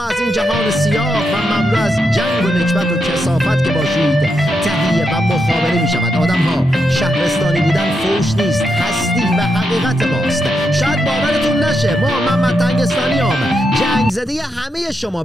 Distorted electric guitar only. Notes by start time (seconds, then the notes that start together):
0.53 G2 D3 G3
0.74 G2 D3
0.94 G2 D3
1.14 G2 D3 G3
1.34 D2 A2 D3
1.56 D2 A2
1.76 D2 A2
1.98 D2 A2
2.18 A#2 F3 A#3
2.39 A#2 F3
2.60 A#2 F3
2.81 A#2 F3
3.01 F2 C3 F3
3.23 F2 C3
3.44 F2 C3
3.65 F2 C3
3.86 G2 D3 G3
4.07 G2 D3
4.27 G2 D3
4.47 G2 D3 G3
4.68 D2 A2 D3
4.89 D2 A2
5.10 D2 A2
5.31 D2 A2
5.51 A#2 F3 A#3
5.72 A#2 F3
5.92 A#2 F3
6.13 A#2 F3
6.34 F2 C3 F3
6.54 F2 C3
6.75 F2 C3
6.96 F2 C3
7.16 G2 D3 G3
7.36 G2 D3
7.57 G2 D3
7.77 G2 D3 G3
7.97 D2 A2 D3
8.18 D2 A2
8.39 D2 A2
8.60 D2 A2
8.80 A#2 F3 A#3
9.00 A#2 F3
9.21 A#2 F3
9.42 A#2 F3
9.62 F2 C3 F3
9.83 F2 C3
10.03 F2 C3
10.24 F2 C3
10.44 G2 D3 G3
10.65 G2 D3
10.86 G2 D3
11.06 G2 D3 G3
11.27 D2 A2 D3
11.47 D2 A2
11.68 D2 A2
11.88 D2 A2
12.08 A#2 F3 A#3
12.29 A#2 F3
12.48 A#2 F3
12.70 A#2 F3
12.90 F2 C3 F3
13.11 F2 C3
13.31 C3 G3 C4
13.51 C3 G3
13.72 D2 A2 D3
13.94 D2 A2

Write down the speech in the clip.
از این جهان سیاه و مملو از جنگ و نکبت و کسافت که باشید تهیه و مخابره می شود آدم ها شهرستانی بودن فوش نیست هستی و حقیقت ماست. شاید باورتون نشه ما محمد تنگستانی هم جنگ زده همه شما.